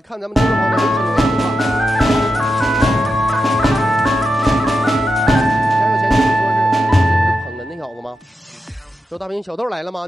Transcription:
0.36 7.31 A2 medium
0.36 7.31 A3 medium
0.36 0.73 A4 medium
0.36 concert bass drum medium
0.36 snare medium
0.73 0.97 C#5 medium
0.73 0.77 E5 medium
0.77 snare medium
0.97 1.17 D5 medium
1.17 1.59 E5 medium
1.17 concert bass drum soft
1.17 snare loud
1.38 snare medium
1.59 1.80 F#5 medium
1.59 snare medium
1.80 1.95 G5 medium
1.95 2.35 E5 medium
1.95 1.99 A5 medium
2.00 concert bass drum medium
2.00 snare loud
2.21 snare soft
2.35 2.40 F#5 medium
2.40 2.61 C#5 medium
2.40 snare soft
2.61 2.82 B4 medium
2.61 snare medium
2.82 3.06 C#5 medium
2.82 concert bass drum medium
2.82 snare loud
3.06 3.29 C#5 medium
3.06 3.08 D5 medium
3.29 3.36 B4 medium
3.29 3.33 E5 medium
3.36 3.59 C#5 medium
3.44 snare medium
3.59 3.72 A4 medium
3.59 3.63 E5 medium
3.64 concert bass drum medium
3.64 snare loud
3.72 3.78 G4 medium
3.78 4.05 A4 medium
4.05 4.22 C#5 medium
4.05 snare medium
4.22 4.43 D5 medium
4.22 4.26 E5 medium
4.43 4.60 D5 medium
4.43 4.45 E5 medium
4.43 concert bass drum medium
4.43 snare medium
4.60 4.64 E5 medium
4.64 4.66 C#5 medium
4.64 4.84 D5 medium
4.64 snare medium
4.84 5.07 E5 medium
4.84 4.87 F#5 medium
4.84 snare medium
5.07 5.27 F#5 loud
5.27 5.35 A5 medium
5.27 concert bass drum medium
5.27 snare loud
5.35 5.41 G5 medium
5.41 6.89 A5 loud
5.49 snare soft
5.69 snare soft
6.11 concert bass drum medium
6.11 snare loud
6.72 snare medium
6.89 7.31 A5 medium
6.89 6.93 B5 medium
6.89 snare medium
6.89 mid tom loud

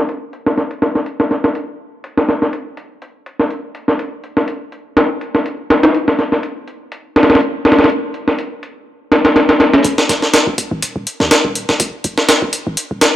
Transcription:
0.09 closed hi-hat medium
0.33 closed hi-hat medium
0.46 snare soft
0.58 snare soft
0.58 closed hi-hat medium
0.71 closed hi-hat medium
0.82 snare soft
0.95 snare soft
0.95 closed hi-hat medium
1.06 closed hi-hat medium
1.20 snare soft
1.31 snare soft
1.31 closed hi-hat medium
1.44 snare soft
1.55 closed hi-hat medium
2.04 closed hi-hat medium
2.17 snare soft
2.29 snare soft
2.29 closed hi-hat medium
2.42 snare soft
2.53 closed hi-hat medium
2.77 closed hi-hat medium
3.02 closed hi-hat medium
3.26 closed hi-hat medium
3.40 snare soft
3.51 closed hi-hat medium
3.75 closed hi-hat medium
3.88 snare soft
3.99 closed hi-hat medium
4.24 closed hi-hat medium
4.37 snare soft
4.48 closed hi-hat medium
4.72 closed hi-hat medium
4.97 snare loud
4.97 closed hi-hat medium
5.21 closed hi-hat medium
5.35 snare soft
5.46 closed hi-hat medium
5.70 snare loud
5.70 closed hi-hat medium
5.83 snare medium
5.83 closed hi-hat medium
5.95 closed hi-hat medium
6.08 snare soft
6.19 snare soft
6.19 closed hi-hat medium
6.32 snare soft
6.43 closed hi-hat medium
6.68 closed hi-hat medium
6.92 closed hi-hat medium
7.16 snare medium
7.16 closed hi-hat medium
7.23 snare medium
7.23 closed hi-hat medium
7.30 snare medium
7.30 closed hi-hat medium
7.35 snare medium
7.35 closed hi-hat medium
7.41 closed hi-hat medium
7.65 snare medium
7.65 closed hi-hat medium
7.72 snare medium
7.72 closed hi-hat medium
7.79 snare medium
7.79 closed hi-hat medium
7.84 snare medium
7.84 closed hi-hat medium
7.90 closed hi-hat medium
8.14 closed hi-hat medium
8.28 snare soft
8.39 closed hi-hat medium
8.63 closed hi-hat medium
9.12 snare medium
9.12 closed hi-hat medium
9.25 snare medium
9.25 closed hi-hat medium
9.36 snare medium
9.36 closed hi-hat medium
9.49 snare loud
9.49 closed hi-hat medium
9.60 snare loud
9.60 closed hi-hat medium
9.73 snare loud
9.73 closed hi-hat medium
9.85 9.96 F1 loud
9.85 kick loud
9.85 closed hi-hat medium
9.98 snare medium
10.09 10.20 F1 medium
10.09 snare soft
10.09 closed hi-hat medium
10.22 snare soft
10.34 snare loud
10.34 closed hi-hat medium
10.47 10.56 F1 medium
10.47 kick medium
10.58 kick medium
10.58 closed hi-hat medium
10.71 10.80 G#1 medium
10.82 10.93 D#1 soft
10.82 closed hi-hat medium
10.96 11.05 D#1 medium
11.07 closed hi-hat medium
11.20 11.29 D#2 medium
11.20 snare soft
11.31 snare loud
11.31 closed hi-hat medium
11.45 11.64 D#1 medium
11.45 kick medium
11.55 closed hi-hat medium
11.69 11.78 F1 medium
11.69 snare soft
11.80 11.91 F1 loud
11.80 kick loud
11.80 closed hi-hat medium
12.04 12.15 F1 medium
12.04 closed hi-hat medium
12.18 snare soft
12.29 snare loud
12.29 closed hi-hat medium
12.42 12.51 F1 medium
12.42 kick medium
12.53 closed hi-hat medium
12.67 12.76 G#1 medium
12.77 closed hi-hat medium
12.91 13.00 D#1 medium
13.01 snare medium
13.01 closed hi-hat medium

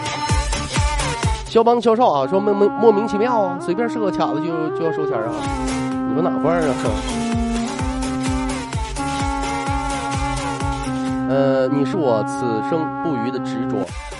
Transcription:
0.00 13.84 C3 soft
0.00 0.15 D#4 medium
2.16 3.62 C#4 medium
3.60 3.71 F4 soft
3.70 4.51 D#4 medium
4.50 4.72 F4 medium
4.71 4.83 G4 medium
4.84 5.00 G#4 medium
4.99 5.16 G4 medium
5.15 5.28 F4 medium
5.27 5.41 D#4 medium
5.39 5.58 C#4 medium
5.57 7.01 C4 medium
7.02 7.12 C4 soft
7.10 7.70 A#3 medium
7.69 7.77 C#4 soft
7.76 8.67 C4 medium
8.98 10.80 C#4 medium
10.85 11.95 C4 medium
11.93 12.05 D#4 soft
12.03 13.38 C#4 medium
13.37 13.84 C4 medium

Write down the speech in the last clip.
肖邦肖少啊，说莫莫莫名其妙啊，随便设个卡子就就要收钱啊？你说哪块儿啊？呃，你是我此生不渝的执着。